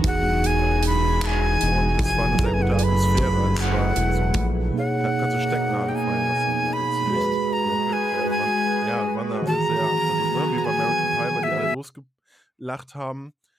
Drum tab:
HH |xxxxxx|xxxxxx|------|------|
CP |---x--|---x--|------|------|
BD |o----o|o-o--o|------|------|

HH |------|
CP |------|
BD |------|